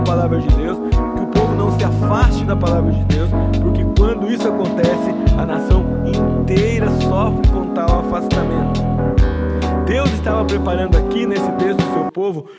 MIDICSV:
0, 0, Header, 1, 5, 480
1, 0, Start_track
1, 0, Tempo, 869565
1, 1230, Time_signature, 4, 2, 24, 8
1, 6676, End_track
2, 0, Start_track
2, 0, Title_t, "Tine electric piano"
2, 0, Program_c, 0, 4
2, 0, Note_on_c, 0, 58, 90
2, 0, Note_on_c, 0, 59, 83
2, 0, Note_on_c, 0, 63, 80
2, 0, Note_on_c, 0, 66, 97
2, 240, Note_off_c, 0, 58, 0
2, 242, Note_off_c, 0, 59, 0
2, 243, Note_off_c, 0, 63, 0
2, 244, Note_off_c, 0, 66, 0
2, 265, Note_on_c, 0, 58, 84
2, 267, Note_on_c, 0, 59, 76
2, 269, Note_on_c, 0, 63, 74
2, 273, Note_on_c, 0, 68, 89
2, 480, Note_off_c, 0, 58, 0
2, 482, Note_off_c, 0, 59, 0
2, 483, Note_off_c, 0, 63, 0
2, 484, Note_off_c, 0, 68, 0
2, 505, Note_on_c, 0, 58, 90
2, 509, Note_on_c, 0, 59, 86
2, 511, Note_on_c, 0, 63, 85
2, 513, Note_on_c, 0, 66, 103
2, 721, Note_off_c, 0, 58, 0
2, 722, Note_off_c, 0, 59, 0
2, 723, Note_off_c, 0, 63, 0
2, 725, Note_off_c, 0, 66, 0
2, 745, Note_on_c, 0, 58, 91
2, 748, Note_on_c, 0, 59, 87
2, 750, Note_on_c, 0, 63, 84
2, 753, Note_on_c, 0, 66, 97
2, 1084, Note_off_c, 0, 58, 0
2, 1086, Note_off_c, 0, 59, 0
2, 1087, Note_off_c, 0, 63, 0
2, 1088, Note_off_c, 0, 66, 0
2, 1111, Note_on_c, 0, 56, 88
2, 1114, Note_on_c, 0, 58, 81
2, 1117, Note_on_c, 0, 61, 83
2, 1119, Note_on_c, 0, 68, 94
2, 1440, Note_off_c, 0, 56, 0
2, 1441, Note_off_c, 0, 58, 0
2, 1443, Note_off_c, 0, 61, 0
2, 1444, Note_off_c, 0, 68, 0
2, 1464, Note_on_c, 0, 56, 82
2, 1467, Note_on_c, 0, 58, 70
2, 1469, Note_on_c, 0, 61, 71
2, 1472, Note_on_c, 0, 64, 86
2, 1613, Note_off_c, 0, 56, 0
2, 1615, Note_off_c, 0, 58, 0
2, 1616, Note_off_c, 0, 61, 0
2, 1617, Note_off_c, 0, 64, 0
2, 1832, Note_on_c, 0, 56, 87
2, 1834, Note_on_c, 0, 58, 80
2, 1837, Note_on_c, 0, 61, 80
2, 1840, Note_on_c, 0, 64, 94
2, 2160, Note_off_c, 0, 56, 0
2, 2162, Note_off_c, 0, 58, 0
2, 2163, Note_off_c, 0, 61, 0
2, 2165, Note_off_c, 0, 64, 0
2, 2185, Note_on_c, 0, 56, 84
2, 2188, Note_on_c, 0, 58, 73
2, 2191, Note_on_c, 0, 61, 73
2, 2194, Note_on_c, 0, 66, 86
2, 2400, Note_off_c, 0, 56, 0
2, 2402, Note_off_c, 0, 58, 0
2, 2403, Note_off_c, 0, 61, 0
2, 2405, Note_off_c, 0, 66, 0
2, 2424, Note_on_c, 0, 56, 90
2, 2427, Note_on_c, 0, 58, 82
2, 2429, Note_on_c, 0, 61, 82
2, 2433, Note_on_c, 0, 64, 100
2, 2640, Note_off_c, 0, 56, 0
2, 2641, Note_off_c, 0, 58, 0
2, 2643, Note_off_c, 0, 61, 0
2, 2644, Note_off_c, 0, 64, 0
2, 2664, Note_on_c, 0, 56, 91
2, 2667, Note_on_c, 0, 58, 86
2, 2670, Note_on_c, 0, 61, 82
2, 2672, Note_on_c, 0, 64, 100
2, 3004, Note_off_c, 0, 56, 0
2, 3005, Note_off_c, 0, 58, 0
2, 3006, Note_off_c, 0, 61, 0
2, 3008, Note_off_c, 0, 64, 0
2, 3031, Note_on_c, 0, 56, 85
2, 3034, Note_on_c, 0, 59, 83
2, 3037, Note_on_c, 0, 61, 84
2, 3040, Note_on_c, 0, 71, 99
2, 3360, Note_off_c, 0, 56, 0
2, 3361, Note_off_c, 0, 59, 0
2, 3363, Note_off_c, 0, 61, 0
2, 3364, Note_off_c, 0, 71, 0
2, 3385, Note_on_c, 0, 56, 81
2, 3388, Note_on_c, 0, 59, 73
2, 3391, Note_on_c, 0, 61, 75
2, 3394, Note_on_c, 0, 66, 89
2, 3534, Note_off_c, 0, 56, 0
2, 3535, Note_off_c, 0, 59, 0
2, 3537, Note_off_c, 0, 61, 0
2, 3538, Note_off_c, 0, 66, 0
2, 3754, Note_on_c, 0, 56, 91
2, 3756, Note_on_c, 0, 59, 81
2, 3759, Note_on_c, 0, 61, 84
2, 3761, Note_on_c, 0, 66, 97
2, 4081, Note_off_c, 0, 56, 0
2, 4083, Note_off_c, 0, 59, 0
2, 4084, Note_off_c, 0, 61, 0
2, 4085, Note_off_c, 0, 66, 0
2, 4106, Note_on_c, 0, 56, 82
2, 4108, Note_on_c, 0, 59, 73
2, 4111, Note_on_c, 0, 61, 74
2, 4114, Note_on_c, 0, 68, 91
2, 4321, Note_off_c, 0, 56, 0
2, 4322, Note_off_c, 0, 59, 0
2, 4324, Note_off_c, 0, 61, 0
2, 4325, Note_off_c, 0, 68, 0
2, 4346, Note_on_c, 0, 56, 88
2, 4349, Note_on_c, 0, 59, 82
2, 4351, Note_on_c, 0, 61, 79
2, 4354, Note_on_c, 0, 66, 97
2, 4561, Note_off_c, 0, 56, 0
2, 4562, Note_off_c, 0, 59, 0
2, 4564, Note_off_c, 0, 61, 0
2, 4565, Note_off_c, 0, 66, 0
2, 4586, Note_on_c, 0, 56, 91
2, 4589, Note_on_c, 0, 59, 81
2, 4592, Note_on_c, 0, 61, 83
2, 4594, Note_on_c, 0, 66, 103
2, 4925, Note_off_c, 0, 56, 0
2, 4926, Note_off_c, 0, 59, 0
2, 4927, Note_off_c, 0, 61, 0
2, 4929, Note_off_c, 0, 66, 0
2, 4955, Note_on_c, 0, 55, 92
2, 4957, Note_on_c, 0, 59, 83
2, 4960, Note_on_c, 0, 61, 86
2, 4963, Note_on_c, 0, 71, 101
2, 5282, Note_off_c, 0, 55, 0
2, 5283, Note_off_c, 0, 59, 0
2, 5285, Note_off_c, 0, 61, 0
2, 5286, Note_off_c, 0, 71, 0
2, 5308, Note_on_c, 0, 55, 80
2, 5311, Note_on_c, 0, 59, 74
2, 5314, Note_on_c, 0, 61, 76
2, 5316, Note_on_c, 0, 66, 88
2, 5455, Note_off_c, 0, 55, 0
2, 5457, Note_off_c, 0, 59, 0
2, 5458, Note_off_c, 0, 61, 0
2, 5459, Note_off_c, 0, 66, 0
2, 5675, Note_on_c, 0, 55, 85
2, 5677, Note_on_c, 0, 59, 85
2, 5680, Note_on_c, 0, 61, 82
2, 5683, Note_on_c, 0, 66, 97
2, 6002, Note_off_c, 0, 55, 0
2, 6003, Note_off_c, 0, 59, 0
2, 6004, Note_off_c, 0, 61, 0
2, 6006, Note_off_c, 0, 66, 0
2, 6027, Note_on_c, 0, 55, 84
2, 6030, Note_on_c, 0, 59, 76
2, 6033, Note_on_c, 0, 61, 73
2, 6036, Note_on_c, 0, 67, 92
2, 6242, Note_off_c, 0, 55, 0
2, 6243, Note_off_c, 0, 59, 0
2, 6244, Note_off_c, 0, 61, 0
2, 6246, Note_off_c, 0, 67, 0
2, 6266, Note_on_c, 0, 55, 91
2, 6269, Note_on_c, 0, 59, 83
2, 6272, Note_on_c, 0, 61, 82
2, 6274, Note_on_c, 0, 66, 100
2, 6481, Note_off_c, 0, 55, 0
2, 6482, Note_off_c, 0, 59, 0
2, 6484, Note_off_c, 0, 61, 0
2, 6485, Note_off_c, 0, 66, 0
2, 6505, Note_on_c, 0, 55, 93
2, 6508, Note_on_c, 0, 59, 82
2, 6512, Note_on_c, 0, 61, 84
2, 6515, Note_on_c, 0, 66, 107
2, 6676, Note_off_c, 0, 55, 0
2, 6676, Note_off_c, 0, 59, 0
2, 6676, Note_off_c, 0, 61, 0
2, 6676, Note_off_c, 0, 66, 0
2, 6676, End_track
3, 0, Start_track
3, 0, Title_t, "Slap bass"
3, 0, Program_c, 1, 36
3, 0, Note_on_c, 1, 32, 96
3, 214, Note_off_c, 1, 32, 0
3, 749, Note_on_c, 1, 32, 98
3, 1174, Note_off_c, 1, 32, 0
3, 1228, Note_on_c, 1, 30, 95
3, 2133, Note_off_c, 1, 30, 0
3, 2906, Note_on_c, 1, 37, 97
3, 2996, Note_off_c, 1, 37, 0
3, 3148, Note_on_c, 1, 28, 96
3, 4053, Note_off_c, 1, 28, 0
3, 4590, Note_on_c, 1, 28, 99
3, 5014, Note_off_c, 1, 28, 0
3, 5065, Note_on_c, 1, 39, 96
3, 5972, Note_off_c, 1, 39, 0
3, 6676, End_track
4, 0, Start_track
4, 0, Title_t, "Muted slap bass strokes"
4, 636, Note_on_c, 9, 29, 41
4, 691, Note_off_c, 9, 29, 0
4, 4477, Note_on_c, 9, 29, 41
4, 4532, Note_off_c, 9, 29, 0
4, 6676, End_track
5, 0, Start_track
5, 0, Title_t, "Drums"
5, 31, Note_on_c, 9, 42, 75
5, 86, Note_off_c, 9, 42, 0
5, 272, Note_on_c, 9, 36, 122
5, 274, Note_on_c, 9, 42, 80
5, 327, Note_off_c, 9, 36, 0
5, 329, Note_off_c, 9, 42, 0
5, 509, Note_on_c, 9, 42, 69
5, 510, Note_on_c, 9, 36, 59
5, 564, Note_off_c, 9, 42, 0
5, 565, Note_off_c, 9, 36, 0
5, 748, Note_on_c, 9, 38, 115
5, 748, Note_on_c, 9, 42, 94
5, 803, Note_off_c, 9, 38, 0
5, 803, Note_off_c, 9, 42, 0
5, 991, Note_on_c, 9, 42, 79
5, 1046, Note_off_c, 9, 42, 0
5, 1228, Note_on_c, 9, 36, 126
5, 1228, Note_on_c, 9, 42, 85
5, 1283, Note_off_c, 9, 36, 0
5, 1283, Note_off_c, 9, 42, 0
5, 1471, Note_on_c, 9, 42, 66
5, 1526, Note_off_c, 9, 42, 0
5, 1710, Note_on_c, 9, 38, 120
5, 1712, Note_on_c, 9, 42, 86
5, 1765, Note_off_c, 9, 38, 0
5, 1767, Note_off_c, 9, 42, 0
5, 1951, Note_on_c, 9, 42, 72
5, 2006, Note_off_c, 9, 42, 0
5, 2187, Note_on_c, 9, 42, 82
5, 2192, Note_on_c, 9, 36, 110
5, 2243, Note_off_c, 9, 42, 0
5, 2247, Note_off_c, 9, 36, 0
5, 2430, Note_on_c, 9, 42, 69
5, 2485, Note_off_c, 9, 42, 0
5, 2559, Note_on_c, 9, 38, 39
5, 2614, Note_off_c, 9, 38, 0
5, 2667, Note_on_c, 9, 38, 118
5, 2668, Note_on_c, 9, 42, 77
5, 2722, Note_off_c, 9, 38, 0
5, 2723, Note_off_c, 9, 42, 0
5, 2906, Note_on_c, 9, 36, 90
5, 2909, Note_on_c, 9, 42, 70
5, 2961, Note_off_c, 9, 36, 0
5, 2964, Note_off_c, 9, 42, 0
5, 3149, Note_on_c, 9, 36, 124
5, 3150, Note_on_c, 9, 42, 74
5, 3204, Note_off_c, 9, 36, 0
5, 3205, Note_off_c, 9, 42, 0
5, 3387, Note_on_c, 9, 42, 66
5, 3442, Note_off_c, 9, 42, 0
5, 3625, Note_on_c, 9, 38, 109
5, 3625, Note_on_c, 9, 42, 87
5, 3680, Note_off_c, 9, 38, 0
5, 3680, Note_off_c, 9, 42, 0
5, 3867, Note_on_c, 9, 42, 72
5, 3922, Note_off_c, 9, 42, 0
5, 4109, Note_on_c, 9, 36, 126
5, 4109, Note_on_c, 9, 42, 84
5, 4164, Note_off_c, 9, 36, 0
5, 4164, Note_off_c, 9, 42, 0
5, 4351, Note_on_c, 9, 36, 58
5, 4351, Note_on_c, 9, 42, 71
5, 4406, Note_off_c, 9, 36, 0
5, 4406, Note_off_c, 9, 42, 0
5, 4586, Note_on_c, 9, 42, 86
5, 4592, Note_on_c, 9, 38, 106
5, 4641, Note_off_c, 9, 42, 0
5, 4647, Note_off_c, 9, 38, 0
5, 4829, Note_on_c, 9, 42, 66
5, 4885, Note_off_c, 9, 42, 0
5, 5065, Note_on_c, 9, 36, 110
5, 5067, Note_on_c, 9, 42, 74
5, 5121, Note_off_c, 9, 36, 0
5, 5123, Note_off_c, 9, 42, 0
5, 5309, Note_on_c, 9, 42, 74
5, 5365, Note_off_c, 9, 42, 0
5, 5550, Note_on_c, 9, 38, 102
5, 5550, Note_on_c, 9, 42, 86
5, 5605, Note_off_c, 9, 38, 0
5, 5605, Note_off_c, 9, 42, 0
5, 5789, Note_on_c, 9, 42, 75
5, 5845, Note_off_c, 9, 42, 0
5, 6028, Note_on_c, 9, 36, 98
5, 6031, Note_on_c, 9, 42, 86
5, 6083, Note_off_c, 9, 36, 0
5, 6086, Note_off_c, 9, 42, 0
5, 6268, Note_on_c, 9, 42, 70
5, 6323, Note_off_c, 9, 42, 0
5, 6394, Note_on_c, 9, 38, 32
5, 6450, Note_off_c, 9, 38, 0
5, 6507, Note_on_c, 9, 38, 118
5, 6508, Note_on_c, 9, 42, 74
5, 6562, Note_off_c, 9, 38, 0
5, 6563, Note_off_c, 9, 42, 0
5, 6676, End_track
0, 0, End_of_file